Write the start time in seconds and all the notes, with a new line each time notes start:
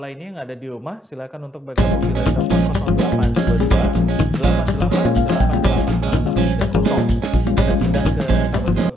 1.78 A#1 F3 G3 G#3 C#4, kick, closed hi-hat, shekere
1.90 G#3 C#4 F4, kick
2.02 A#1 F3, closed hi-hat, high conga, shekere
2.15 G#3 C#4, closed hi-hat
2.25 A#1 D#3 C#4 F4, closed hi-hat, high conga, shekere
2.38 G#3 C#4 F4
2.50 A#1 F3 G#3 C#4, open hi-hat, high conga, low conga, shekere
2.64 closed hi-hat
2.74 G3, closed hi-hat, shekere
2.86 G#1 F3 G#3 C#4 F4, low conga
2.99 F3 G#3 C#4, snare, closed hi-hat, high conga, shekere
3.12 A#2 G3
3.22 kick, closed hi-hat, shekere
3.36 F3 G#3 C#4, snare
3.46 A#1 C#4 F4, kick, open hi-hat, high conga, low conga, shekere
3.59 G3 G#3 C#4 G#4, snare, closed hi-hat, high conga
3.70 A#1 F3 G3 G#3 C#4, kick, closed hi-hat, shekere
3.83 G#3 C#4 F4, kick
3.95 A#1 F3, closed hi-hat, high conga, shekere
4.08 G#3 C#4, closed hi-hat
4.19 A#1 D#3, closed hi-hat, high conga, shekere
4.34 snare
4.43 A#1 F3 G#3 C#4, kick, closed hi-hat, high conga, low conga, shekere
4.57 closed hi-hat
4.67 G3, closed hi-hat, shekere
4.80 G#1 F3
4.91 F3 G#3 C#4 C#5, snare, closed hi-hat, high conga, shekere
5.05 A#2 G#3 C#4 F4, muted clean electric guitar stroke
5.15 F5, kick, closed hi-hat, high conga, shekere
5.29 F3 G#3 C#4, snare
5.40 A#1 G5, kick, closed hi-hat, high conga, low conga, shekere
5.52 G3 G#3 C#4 F4, closed hi-hat, high conga
5.64 A#1 F3 G3 G#3 C#4, kick, closed hi-hat, shekere
5.77 G#3 C#4 F4, kick, snare
5.88 A#1 F3, snare, closed hi-hat, high conga, shekere
6.02 G#3 C#4, closed hi-hat
6.12 A#1 D#3 C#4 F4, closed hi-hat, high conga, shekere
6.25 G#3 C#4 F4
6.36 A#1 F3 C#4, open hi-hat, high conga, low conga, shekere
6.51 closed hi-hat
6.61 G3, closed hi-hat, shekere
6.73 G#1 F3 G#3 C#4 G#4, low conga
6.85 F3 G#3 C#4, snare, closed hi-hat, high conga, shekere
6.97 A#2 G3, snare
7.09 kick, closed hi-hat, shekere
7.22 G#3 C#4, snare
7.32 A#1 C#4 F4, kick, open hi-hat, low conga, shekere
7.46 G3 G#3 C#4 F4, closed hi-hat, high conga
7.57 A#1 F3 G3 G#3 C#4, kick, closed hi-hat, shekere
7.69 G#3 C#4 F4, kick
7.81 A#1 F3, snare, closed hi-hat, high conga, shekere
7.94 G#3 C#4, snare, closed hi-hat
8.05 A#1 D#3, closed hi-hat, high conga, shekere
8.20 snare
8.28 A#1 F3 G#3 C#4, kick, closed hi-hat, high conga, low conga, shekere
8.44 closed hi-hat
8.54 G3, closed hi-hat, high conga, shekere
8.67 G#1 F3, high conga
8.76 F3 G#3 C#4, snare, closed hi-hat, high conga, shekere
8.86 low conga